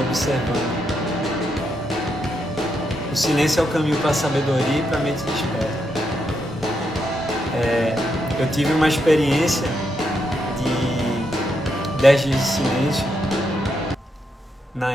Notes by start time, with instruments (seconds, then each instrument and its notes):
Already playing: picked electric bass D1, overdriven electric guitar D2 A2 D3, distorted electric guitar D2 A2 D3, lead electric guitar B4
0.16 lead electric guitar C#5
0.21 picked electric bass D1, distorted electric guitar D2 A2 D3, lead electric guitar D5, kick, crash
0.47 kick
0.55 picked electric bass D1, snare, crash
0.71 picked electric bass D1, distorted electric guitar D2 A2 D3
0.89 picked electric bass D1, kick, snare
1.05 picked electric bass D1, snare
1.23 picked electric bass D1, snare
1.40 picked electric bass B1, snare
1.56 picked electric bass D1, distorted electric guitar D2 A2 D3, lead electric guitar D5, kick, open hi-hat
1.73 picked electric bass D1, distorted electric guitar D2 A2
1.90 picked electric bass D1, distorted electric guitar D2 A2 D3, lead electric guitar F#5, snare, open hi-hat
2.07 picked electric bass D1, distorted electric guitar D2 A2, kick
2.24 picked electric bass D1, distorted electric guitar D2 A2 D3, lead electric guitar F#5, kick, open hi-hat
2.41 picked electric bass F#1, distorted electric guitar D2 A2, lead electric guitar D5
2.57 picked electric bass A1, distorted electric guitar D2 A2, snare, open hi-hat
2.74 picked electric bass D1, distorted electric guitar D2 A2, kick
2.89 picked electric bass D1, distorted electric guitar D2 A2 D3, lead electric guitar D5, kick, open hi-hat
3.06 picked electric bass D1, distorted electric guitar D2 A2, lead electric guitar C#5
3.23 picked electric bass D1, distorted electric guitar D2 A2 D3, lead electric guitar B4, snare, open hi-hat
3.41 picked electric bass D1, distorted electric guitar D2 A2, kick
3.58 picked electric bass D1, distorted electric guitar D2 A2 D3, lead electric guitar A4, kick, open hi-hat
3.74 picked electric bass D1, distorted electric guitar D2 A2, lead electric guitar B4
3.91 picked electric bass B1, distorted electric guitar D2 A2, lead electric guitar C#5, snare, open hi-hat
4.09 picked electric bass A1, distorted electric guitar A2 E3 A3, kick, crash
4.25 picked electric bass A1, distorted electric guitar A2 E3 A3, lead electric guitar C#5
4.42 picked electric bass A1, distorted electric guitar A2 E3
4.59 picked electric bass A1, distorted electric guitar A2 E3 A3, lead electric guitar E5, snare, open hi-hat
4.77 picked electric bass A1, distorted electric guitar A2 E3, kick
4.93 picked electric bass A1, distorted electric guitar A2 E3 A3, lead electric guitar E5, kick, open hi-hat
5.10 picked electric bass C#2, distorted electric guitar A2 E3, lead electric guitar C#5
5.27 picked electric bass E2, distorted electric guitar A2 E3, snare, open hi-hat
5.43 picked electric bass A1, distorted electric guitar A2 E3, kick
5.61 picked electric bass A1, distorted electric guitar A2 E3 A3, lead electric guitar C#5, kick, open hi-hat
5.77 picked electric bass A1, distorted electric guitar A2 E3
5.89 lead electric guitar D5
5.94 picked electric bass A1, distorted electric guitar A2 E3 A3, snare, open hi-hat
5.98 lead electric guitar C#5
6.12 picked electric bass A1, distorted electric guitar A2 E3, kick
6.28 picked electric bass A1, distorted electric guitar A2 E3 A3, kick, open hi-hat
6.44 picked electric bass A1, distorted electric guitar A2 E3
6.61 picked electric bass A1, distorted electric guitar A2 E3, snare, open hi-hat
6.79 picked electric bass A1, distorted electric guitar A2 E3, snare
6.95 picked electric bass E1, distorted electric guitar E2 B2 E3, lead electric guitar E5, kick, crash
7.12 picked electric bass E1, distorted electric guitar E2 B2
7.29 picked electric bass E1, distorted electric guitar E2 B2 E3, lead electric guitar G#5, snare, open hi-hat
7.46 picked electric bass E1, distorted electric guitar E2 B2, kick
7.63 picked electric bass E1, distorted electric guitar E2 B2 E3, lead electric guitar G#5, kick, open hi-hat
7.79 picked electric bass G#1, distorted electric guitar E2 B2, lead electric guitar E5
7.96 picked electric bass B1, distorted electric guitar E2 B2, snare, open hi-hat
8.13 picked electric bass E1, distorted electric guitar E2 B2, lead electric guitar E5, kick
8.30 picked electric bass E1, distorted electric guitar E2 B2 E3, kick, open hi-hat
8.46 picked electric bass E1, distorted electric guitar E2 B2, lead electric guitar C#5
8.63 picked electric bass E1, distorted electric guitar E2 B2 E3, lead electric guitar B4, snare, open hi-hat
8.81 picked electric bass E1, distorted electric guitar E2 B2, kick
8.97 picked electric bass E1, distorted electric guitar E2 B2 E3, lead electric guitar G#4, kick, open hi-hat
9.14 picked electric bass E1, distorted electric guitar E2 B2, lead electric guitar A4
9.30 picked electric bass E1, distorted electric guitar E2 B2, lead electric guitar B4, snare, open hi-hat
9.48 picked electric bass F#1, distorted electric guitar E2 B2, kick
9.63 picked electric bass G1, distorted electric guitar G2 D3 G3, lead electric guitar D5, kick, crash
9.80 picked electric bass G1, distorted electric guitar G2 D3
9.98 picked electric bass G1, distorted electric guitar G2 D3 G3, lead electric guitar F#5, snare, open hi-hat
10.15 picked electric bass G1, distorted electric guitar G2 D3, lead electric guitar F#5, kick
10.32 picked electric bass G1, distorted electric guitar G2 D3 G3, lead electric guitar F#5, kick, open hi-hat
10.47 picked electric bass B1, distorted electric guitar G2 D3, lead electric guitar D5
10.65 picked electric bass D2, distorted electric guitar G2 D3, snare, open hi-hat
10.82 picked electric bass G1, distorted electric guitar G2 D3, kick
10.99 picked electric bass G1, distorted electric guitar G2 D3 G3, lead electric guitar D5, kick, open hi-hat
11.15 picked electric bass G1, distorted electric guitar G2 D3, lead electric guitar B4
11.32 picked electric bass G1, distorted electric guitar G2 D3 G3, snare, open hi-hat
11.49 picked electric bass G1, distorted electric guitar G2 D3, lead electric guitar C#5, kick
11.66 picked electric bass G1, distorted electric guitar G2 D3 G3, lead electric guitar D5, kick, open hi-hat
11.81 picked electric bass G1, distorted electric guitar G2 D3
11.99 kick, crash
12.31 picked electric bass G1, distorted electric guitar G2 D3 G3, lead electric guitar E5, kick, crash
12.48 picked electric bass G1
12.57 lead electric guitar D5, kick
12.65 picked electric bass G1, snare, crash
12.81 distorted electric guitar G2 D3 G3
12.91 lead electric guitar E5
12.98 picked electric bass D2, kick, crash
13.07 lead electric guitar D5
13.15 picked electric bass G1
13.24 kick
13.31 picked electric bass G1, lead electric guitar C#5, snare, crash
13.50 lead electric guitar B4
13.64 picked electric bass G1, distorted electric guitar G2 D3 G3, kick, crash
13.90 kick